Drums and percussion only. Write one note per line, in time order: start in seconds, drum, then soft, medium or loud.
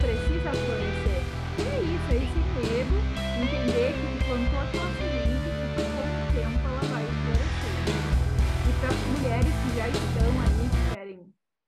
0.00 kick loud
0.00 open hi-hat soft
0.14 snare soft
0.27 kick medium
0.53 snare loud
0.53 open hi-hat soft
1.06 kick loud
1.06 open hi-hat soft
1.58 snare medium
1.58 open hi-hat soft
2.11 kick loud
2.11 open hi-hat soft
2.37 kick medium
2.63 snare loud
2.63 open hi-hat soft
2.90 kick medium
3.16 open hi-hat soft
3.68 snare loud
3.68 open hi-hat soft
4.20 kick loud
4.20 open hi-hat soft
4.47 kick medium
4.73 snare loud
4.73 open hi-hat soft
5.25 kick loud
5.25 open hi-hat soft
5.78 snare loud
5.78 open hi-hat soft
6.30 kick loud
6.30 open hi-hat soft
6.56 kick medium
6.82 snare loud
6.82 open hi-hat soft
7.34 kick loud
7.34 crash medium
7.61 open hi-hat soft
7.87 snare loud
7.87 open hi-hat medium
8.12 kick medium
8.12 open hi-hat medium
8.38 kick loud
8.38 open hi-hat medium
8.65 kick medium
8.65 open hi-hat medium
8.90 snare loud
8.90 open hi-hat medium
9.16 open hi-hat medium
9.42 kick loud
9.42 open hi-hat medium
9.69 open hi-hat soft
9.94 snare loud
9.94 open hi-hat medium
10.20 kick medium
10.20 open hi-hat medium
10.46 kick loud
10.46 open hi-hat medium
10.72 kick medium
10.72 open hi-hat medium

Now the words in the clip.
precisa florescer. Então é isso, é ir sem medo, entender que tu plantou aquela semente e que com o tempo ela vai florescendo. E para mulheres que já estão aí, que querem